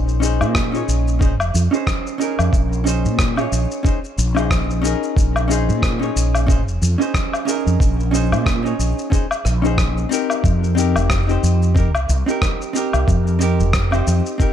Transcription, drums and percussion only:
0.08 shaker
0.23 shaker
0.41 low woodblock, shaker
0.55 kick, cross-stick, shaker
0.75 shaker
0.89 shaker
1.08 shaker
1.21 kick, shaker
1.40 low woodblock, shaker
1.55 shaker
1.74 shaker
1.87 kick, cross-stick, shaker
2.06 shaker
2.21 shaker
2.39 low woodblock, shaker
2.53 kick, shaker
2.73 shaker
2.86 shaker
3.05 shaker
3.19 kick, cross-stick, shaker
3.37 low woodblock, shaker
3.52 shaker
3.71 shaker
3.85 kick, shaker
4.04 shaker
4.18 shaker
4.36 low woodblock, shaker
4.51 kick, cross-stick, shaker
4.70 shaker
4.85 shaker
5.03 shaker
5.17 kick, shaker
5.36 low woodblock, shaker
5.51 shaker
5.69 shaker
5.82 kick, cross-stick, shaker
6.03 shaker
6.17 shaker
6.35 low woodblock, shaker
6.48 kick, shaker
6.68 shaker
6.82 shaker
7.01 shaker
7.14 kick, cross-stick, shaker
7.33 low woodblock, shaker
7.48 shaker
7.67 shaker
7.80 kick, shaker
8.00 shaker
8.14 shaker
8.32 low woodblock, shaker
8.46 kick, cross-stick, shaker
8.66 shaker
8.80 shaker
8.99 shaker
9.12 kick, shaker
9.31 low woodblock, shaker
9.45 cross-stick, shaker
9.65 shaker
9.78 kick, cross-stick, shaker
9.98 shaker
10.12 shaker
10.30 low woodblock, shaker
10.44 kick, shaker
10.64 shaker
10.78 shaker
10.96 low woodblock, shaker
11.10 kick, cross-stick, shaker
11.29 shaker
11.44 shaker
11.62 shaker
11.76 kick, shaker
11.95 low woodblock, shaker
12.09 shaker
12.28 shaker
12.42 kick, cross-stick, shaker
12.61 shaker
12.76 shaker
12.93 low woodblock, shaker
13.08 kick, shaker
13.27 shaker
13.41 shaker
13.60 shaker
13.73 kick, cross-stick, shaker
13.92 low woodblock, shaker
14.07 shaker
14.26 shaker
14.40 kick, shaker

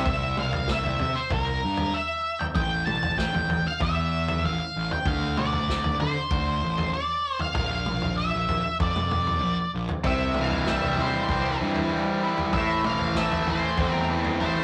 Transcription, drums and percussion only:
0.06 kick, floor tom
0.37 mid tom
0.53 floor tom
0.68 kick, snare
0.84 floor tom
0.99 floor tom
1.30 kick, floor tom
1.77 floor tom
2.40 floor tom
2.55 kick, floor tom
2.87 mid tom
3.03 floor tom
3.18 kick, snare
3.34 floor tom
3.50 floor tom
3.80 kick, floor tom
4.28 floor tom
4.91 floor tom
5.06 kick, floor tom
5.37 mid tom
5.53 floor tom
5.68 kick, snare
5.84 floor tom
6.00 floor tom
6.31 kick, floor tom
6.78 floor tom
7.39 floor tom
7.54 kick, floor tom
7.86 mid tom
8.02 floor tom
8.49 kick, floor tom
8.80 kick, floor tom
8.96 mid tom
9.11 floor tom, mid tom
9.27 floor tom
9.89 floor tom
10.04 kick, floor tom
10.34 mid tom
10.51 floor tom
10.66 kick, snare
10.82 floor tom
10.97 floor tom
11.29 kick, floor tom
11.76 floor tom
12.38 floor tom
12.53 kick, floor tom
12.84 mid tom
12.99 floor tom
13.15 kick, snare
13.32 floor tom
13.47 floor tom
13.78 kick, floor tom
14.25 floor tom

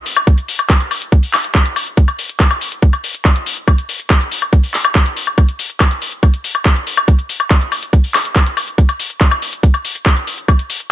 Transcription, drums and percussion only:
0.06 open hi-hat
0.17 closed hi-hat, high woodblock
0.27 kick, closed hi-hat
0.38 closed hi-hat
0.48 open hi-hat
0.59 closed hi-hat, high woodblock
0.70 kick, clap, closed hi-hat
0.80 closed hi-hat
0.91 open hi-hat, high woodblock
1.02 closed hi-hat
1.12 kick, closed hi-hat
1.23 open hi-hat
1.34 clap, open hi-hat, high woodblock
1.44 closed hi-hat
1.55 kick, clap, closed hi-hat
1.65 closed hi-hat
1.76 open hi-hat, high woodblock
1.87 closed hi-hat
1.97 kick, closed hi-hat
2.08 closed hi-hat, high woodblock
2.19 open hi-hat
2.29 closed hi-hat
2.40 kick, clap, closed hi-hat
2.51 closed hi-hat, high woodblock
2.61 open hi-hat
2.72 closed hi-hat
2.82 kick, closed hi-hat
2.93 closed hi-hat, high woodblock
3.04 open hi-hat
3.14 closed hi-hat
3.25 kick, clap, closed hi-hat, high woodblock
3.36 closed hi-hat
3.46 open hi-hat
3.57 closed hi-hat
3.68 kick, closed hi-hat, high woodblock
3.78 closed hi-hat
3.89 open hi-hat
4.00 closed hi-hat
4.10 kick, clap, closed hi-hat, high woodblock
4.21 closed hi-hat
4.31 open hi-hat
4.42 closed hi-hat, high woodblock
4.53 kick, closed hi-hat
4.63 open hi-hat
4.74 clap, open hi-hat
4.85 closed hi-hat, high woodblock
4.95 kick, clap, closed hi-hat
5.06 closed hi-hat
5.17 open hi-hat
5.27 closed hi-hat, high woodblock
5.38 kick, closed hi-hat, high woodblock
5.48 closed hi-hat
5.59 open hi-hat
5.70 closed hi-hat
5.80 kick, clap, closed hi-hat, high woodblock
5.91 closed hi-hat
6.02 open hi-hat
6.12 closed hi-hat
6.23 kick, closed hi-hat, high woodblock
6.34 closed hi-hat
6.44 open hi-hat
6.55 closed hi-hat, high woodblock
6.65 kick, clap, closed hi-hat
6.76 closed hi-hat
6.87 open hi-hat
6.97 closed hi-hat, high woodblock
7.08 kick, closed hi-hat
7.19 closed hi-hat
7.29 open hi-hat
7.40 closed hi-hat, high woodblock
7.51 kick, clap, closed hi-hat
7.61 closed hi-hat
7.72 open hi-hat, high woodblock
7.83 closed hi-hat
7.93 kick, closed hi-hat
8.04 open hi-hat
8.14 clap, open hi-hat, high woodblock
8.25 closed hi-hat
8.36 kick, clap, closed hi-hat
8.46 closed hi-hat
8.57 open hi-hat, high woodblock
8.68 closed hi-hat
8.78 kick, closed hi-hat
8.89 closed hi-hat, high woodblock
9.00 open hi-hat
9.10 closed hi-hat
9.21 kick, clap, closed hi-hat
9.31 closed hi-hat, high woodblock
9.42 open hi-hat
9.53 closed hi-hat
9.63 kick, closed hi-hat
9.74 closed hi-hat, high woodblock
9.85 open hi-hat
9.95 closed hi-hat
10.06 kick, clap, closed hi-hat, high woodblock
10.17 closed hi-hat
10.27 open hi-hat
10.38 closed hi-hat
10.48 kick, closed hi-hat, high woodblock
10.59 closed hi-hat
10.70 open hi-hat
10.80 closed hi-hat

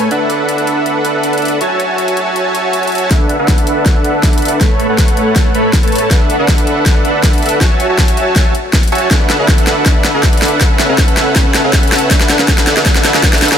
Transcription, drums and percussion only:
0.11 closed hi-hat
0.30 closed hi-hat
0.49 closed hi-hat
0.58 closed hi-hat
0.67 closed hi-hat
0.86 closed hi-hat
1.05 closed hi-hat
1.23 closed hi-hat
1.33 closed hi-hat
1.38 closed hi-hat
1.42 closed hi-hat
1.45 closed hi-hat
1.48 closed hi-hat
1.61 closed hi-hat
1.80 closed hi-hat
1.98 closed hi-hat
2.08 closed hi-hat
2.17 closed hi-hat
2.36 closed hi-hat
2.55 closed hi-hat
2.73 closed hi-hat
2.83 closed hi-hat
2.88 closed hi-hat
2.92 closed hi-hat
2.95 closed hi-hat
2.98 closed hi-hat
3.11 kick, snare, closed hi-hat
3.29 closed hi-hat
3.48 kick, snare, closed hi-hat
3.58 closed hi-hat
3.67 closed hi-hat
3.86 kick, snare, closed hi-hat
4.04 closed hi-hat
4.23 kick, snare, closed hi-hat
4.33 closed hi-hat
4.38 closed hi-hat
4.42 closed hi-hat
4.45 closed hi-hat
4.48 closed hi-hat
4.61 kick, snare, closed hi-hat
4.80 closed hi-hat
4.98 kick, snare, closed hi-hat
5.08 closed hi-hat
5.17 closed hi-hat
5.36 kick, snare, closed hi-hat
5.55 closed hi-hat
5.73 kick, snare, closed hi-hat
5.83 closed hi-hat
5.88 closed hi-hat
5.92 closed hi-hat
5.95 closed hi-hat
5.98 closed hi-hat
6.11 kick, snare, closed hi-hat
6.30 closed hi-hat
6.48 kick, snare, closed hi-hat
6.58 closed hi-hat
6.67 closed hi-hat
6.86 kick, snare, closed hi-hat
7.05 closed hi-hat
7.23 kick, snare, closed hi-hat
7.33 closed hi-hat
7.38 closed hi-hat
7.42 closed hi-hat
7.46 closed hi-hat
7.49 closed hi-hat
7.61 kick, snare, closed hi-hat
7.80 closed hi-hat
7.98 kick, snare, closed hi-hat
8.08 closed hi-hat
8.17 closed hi-hat
8.36 kick, snare, closed hi-hat
8.55 closed hi-hat
8.73 kick, snare, closed hi-hat
8.83 closed hi-hat
8.88 closed hi-hat
8.92 closed hi-hat
8.95 closed hi-hat
8.98 closed hi-hat
9.11 kick, snare, closed hi-hat
9.30 snare, closed hi-hat
9.48 kick, snare, closed hi-hat
9.58 closed hi-hat
9.67 snare, closed hi-hat
9.86 kick, snare, closed hi-hat
10.05 snare, closed hi-hat
10.23 kick, snare, closed hi-hat
10.33 closed hi-hat
10.37 closed hi-hat
10.42 snare, closed hi-hat
10.45 closed hi-hat
10.48 closed hi-hat
10.61 kick, snare, closed hi-hat
10.79 snare, closed hi-hat
10.98 kick, snare, closed hi-hat
11.08 closed hi-hat
11.17 snare, closed hi-hat
11.36 kick, snare, closed hi-hat
11.54 snare, closed hi-hat
11.73 kick, snare, closed hi-hat
11.83 closed hi-hat
11.88 closed hi-hat
11.92 snare, closed hi-hat
11.96 closed hi-hat
11.98 closed hi-hat
12.11 kick, snare, closed hi-hat
12.21 snare
12.30 snare, closed hi-hat
12.39 snare
12.48 kick, snare, closed hi-hat
12.58 snare, closed hi-hat
12.67 snare, closed hi-hat
12.77 snare
12.86 kick, snare, closed hi-hat
12.95 snare
13.05 snare, closed hi-hat
13.14 snare
13.23 kick, snare, closed hi-hat
13.33 snare, closed hi-hat
13.38 closed hi-hat
13.42 snare, closed hi-hat
13.45 closed hi-hat
13.48 snare, closed hi-hat

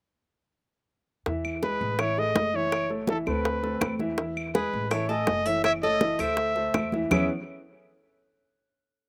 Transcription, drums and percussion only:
1.26 high bongo, high conga
1.45 high conga, claves
1.63 high bongo, high conga
1.81 high conga
1.99 high bongo, high conga, claves
2.18 high conga
2.35 high bongo, low bongo, high conga
2.71 high bongo, high conga, claves
2.90 high conga
3.07 high bongo, high conga
3.26 high bongo, high conga, claves
3.45 high bongo, high conga
3.63 high bongo, high conga
3.81 high bongo, low bongo, high conga, claves
3.99 high bongo, high conga
4.18 high bongo, high conga
4.37 high conga, claves
4.55 high bongo, high conga
4.73 high conga
4.91 high bongo, high conga, claves
5.10 high conga
5.27 high bongo, low bongo, high conga
5.64 high bongo, high conga, claves
5.83 high conga
6.01 high bongo, high conga
6.19 high bongo, high conga, claves
6.37 high bongo, high conga
6.56 high bongo, high conga
6.74 high bongo, low bongo, high conga, claves
6.92 high bongo, high conga
7.11 low bongo, low conga, claves

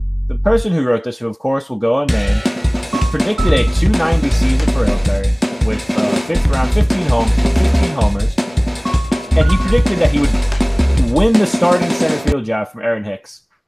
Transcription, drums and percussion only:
2.09 kick, open hi-hat, crash, tambourine
2.19 closed hi-hat
2.27 open hi-hat, tambourine
2.45 snare, open hi-hat, tambourine
2.56 snare
2.64 kick, open hi-hat, tambourine
2.74 snare
2.83 open hi-hat, tambourine
2.93 snare
3.01 kick, open hi-hat
3.11 closed hi-hat
3.20 snare, open hi-hat, tambourine
3.30 closed hi-hat
3.38 snare, open hi-hat, tambourine
3.49 kick
3.56 kick, open hi-hat, tambourine
3.67 snare
3.75 open hi-hat, tambourine
3.86 kick
3.94 snare, open hi-hat, tambourine
4.04 snare
4.12 kick, open hi-hat
4.22 snare
4.31 open hi-hat, tambourine
4.41 snare
4.49 open hi-hat, tambourine
4.60 snare
4.68 snare, open hi-hat, tambourine
4.78 snare
4.87 snare, open hi-hat, tambourine
4.97 snare
5.05 kick, open hi-hat, tambourine
5.15 closed hi-hat
5.24 open hi-hat, tambourine
5.42 snare, open hi-hat, tambourine
5.52 snare
5.61 kick, open hi-hat, tambourine
5.71 snare
5.79 open hi-hat, tambourine
5.89 snare
5.98 snare, open hi-hat
6.03 snare, open hi-hat
6.08 snare, open hi-hat
6.12 snare, open hi-hat
6.16 snare, open hi-hat, tambourine
6.26 closed hi-hat
6.35 snare, open hi-hat, tambourine
6.45 kick
6.53 kick, open hi-hat, tambourine
6.63 snare
6.72 open hi-hat, tambourine
6.81 kick
6.90 snare, open hi-hat, tambourine
7.00 snare
7.09 kick, open hi-hat, tambourine
7.19 snare
7.27 open hi-hat, tambourine
7.37 snare
7.45 snare, open hi-hat, tambourine
7.56 snare, open hi-hat
7.64 snare, open hi-hat, tambourine
7.74 snare, open hi-hat
7.82 snare, open hi-hat, tambourine
8.01 kick, open hi-hat, tambourine
8.11 closed hi-hat
8.19 open hi-hat, tambourine
8.38 snare, open hi-hat, tambourine
8.47 snare
8.57 kick, open hi-hat, tambourine
8.67 snare
8.75 open hi-hat, tambourine
8.85 snare
8.94 kick, open hi-hat
9.04 closed hi-hat
9.12 snare, open hi-hat, tambourine
9.23 closed hi-hat
9.31 snare, open hi-hat, tambourine
9.41 kick
9.49 kick, open hi-hat, tambourine
9.60 snare
9.68 open hi-hat, tambourine
9.78 kick
9.86 snare, open hi-hat, tambourine
9.97 snare
10.05 kick, open hi-hat
10.15 snare
10.23 open hi-hat, tambourine
10.33 snare
10.42 open hi-hat, tambourine
10.52 snare
10.60 snare, open hi-hat, tambourine
10.70 snare
10.79 snare, open hi-hat, tambourine
10.89 snare
10.97 kick, open hi-hat, tambourine
11.08 closed hi-hat
11.16 open hi-hat, tambourine
11.35 snare, open hi-hat, tambourine
11.45 snare
11.53 snare, open hi-hat, tambourine
11.63 snare, open hi-hat
11.71 snare, open hi-hat, tambourine
11.81 snare, open hi-hat
11.90 snare, open hi-hat, tambourine
12.00 snare, open hi-hat, tambourine
12.09 snare, open hi-hat, tambourine
12.19 closed hi-hat
12.27 snare, open hi-hat, tambourine

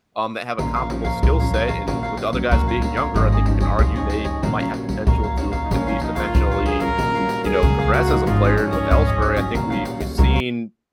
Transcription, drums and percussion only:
0.59 pandeiro, surdo
0.76 pandeiro
0.90 pandeiro
1.05 pandeiro, surdo
1.23 pandeiro, surdo
1.41 pandeiro
1.54 pandeiro
1.69 pandeiro, surdo
1.88 pandeiro, surdo
2.04 pandeiro
2.17 pandeiro
2.33 pandeiro, surdo
2.51 pandeiro, surdo
2.69 pandeiro
2.82 pandeiro
2.97 pandeiro, surdo
3.16 pandeiro, surdo
3.32 pandeiro
3.46 pandeiro, surdo
3.60 pandeiro, surdo
3.79 pandeiro, surdo
3.96 pandeiro
4.10 pandeiro
4.25 pandeiro, surdo
4.43 pandeiro, surdo
4.60 pandeiro
4.74 pandeiro
4.89 pandeiro, surdo
5.07 pandeiro, surdo
5.24 pandeiro
5.38 pandeiro
5.53 pandeiro, surdo
5.71 pandeiro, shaker, surdo
5.88 pandeiro, shaker
6.02 pandeiro, surdo
6.16 pandeiro, shaker, surdo
6.35 pandeiro, shaker, surdo
6.51 pandeiro, shaker
6.66 pandeiro
6.80 pandeiro, shaker, surdo
6.99 pandeiro, shaker, surdo
7.15 pandeiro, shaker
7.29 pandeiro, shaker
7.44 pandeiro, shaker, surdo
7.63 pandeiro, shaker, surdo
7.80 pandeiro, shaker
7.94 pandeiro, shaker
8.09 pandeiro, shaker, surdo
8.27 pandeiro, shaker, surdo
8.44 pandeiro, shaker
8.58 pandeiro, shaker
8.73 pandeiro, shaker, surdo
8.91 pandeiro, shaker, surdo
9.08 pandeiro, shaker
9.22 pandeiro
9.37 pandeiro, shaker, surdo
9.55 pandeiro, shaker, surdo
9.72 pandeiro, shaker
9.85 pandeiro, shaker
10.00 pandeiro, shaker, surdo
10.19 pandeiro, shaker, surdo
10.36 pandeiro, shaker

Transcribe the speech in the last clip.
Um, that have a comparable skill set, and with other guys being younger, I think you can argue they might have potential to at least eventually, you know, progress as a player. And with Ellsbury, I think we we've seen